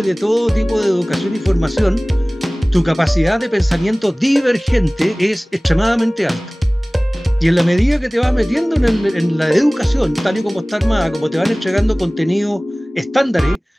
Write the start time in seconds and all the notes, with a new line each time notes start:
Already playing: A#3 D4 F4 A4 A#4
0.04 closed hi-hat
0.17 closed hi-hat
0.37 closed hi-hat
0.47 A#3 C#4 F4 G#4 C#5, kick, closed hi-hat
0.69 closed hi-hat
0.81 A#4, closed hi-hat
1.00 C4 C#4 F4 G#4, closed hi-hat
1.13 snare, clap, closed hi-hat
1.32 C4 C#4 F4 G#4, closed hi-hat
1.46 kick, closed hi-hat
1.67 closed hi-hat
1.77 C5, kick, closed hi-hat
1.97 closed hi-hat
2.09 A#4, kick, closed hi-hat
2.29 closed hi-hat
2.41 snare, clap, closed hi-hat
2.62 kick, closed hi-hat
2.75 closed hi-hat
2.95 closed hi-hat
3.07 D5, kick, closed hi-hat
3.27 closed hi-hat
3.39 A#4, closed hi-hat
3.60 kick, closed hi-hat
3.71 snare, clap, closed hi-hat
3.93 closed hi-hat
4.04 closed hi-hat
4.25 closed hi-hat
4.36 C5, closed hi-hat
4.55 closed hi-hat
4.67 A#4, kick, closed hi-hat
4.87 closed hi-hat
4.99 snare, clap, closed hi-hat
5.20 closed hi-hat
5.33 closed hi-hat
5.53 closed hi-hat
5.65 C#5, kick, closed hi-hat
5.85 closed hi-hat
5.98 A#4, closed hi-hat
6.18 closed hi-hat
6.29 snare, clap, closed hi-hat
6.51 closed hi-hat
6.62 kick, closed hi-hat
6.83 closed hi-hat
6.94 C5, kick, closed hi-hat
7.13 snare, closed hi-hat
7.25 A#4, kick, closed hi-hat
7.45 closed hi-hat
7.57 snare, clap, closed hi-hat
7.78 kick, closed hi-hat
7.91 closed hi-hat
8.11 closed hi-hat
8.21 A#3 D4 F4 A4 D5, kick, closed hi-hat
8.43 closed hi-hat
8.55 A#4, closed hi-hat
8.75 A#3 D4 F4 A4, kick, closed hi-hat
8.87 snare, clap, closed hi-hat
9.05 A#3 D4 F4 A#4
9.09 closed hi-hat
9.20 closed hi-hat
9.42 closed hi-hat
9.51 C5, closed hi-hat
9.72 closed hi-hat
9.83 A#4, kick, closed hi-hat
10.03 closed hi-hat
10.15 snare, clap, closed hi-hat
10.36 closed hi-hat
10.49 closed hi-hat
10.69 closed hi-hat
10.79 A#3 C#4 F4 G#4 C#5, kick, closed hi-hat
11.01 closed hi-hat
11.13 A#4, closed hi-hat
11.32 C4 C#4 F4 G#4, closed hi-hat
11.45 snare, clap, closed hi-hat
11.64 C4 C#4 F4 G#4, closed hi-hat
11.78 kick, closed hi-hat
11.99 closed hi-hat
13.37 A#2 D3 A#3 D4 F4 G4 A4 D6, kick, closed hi-hat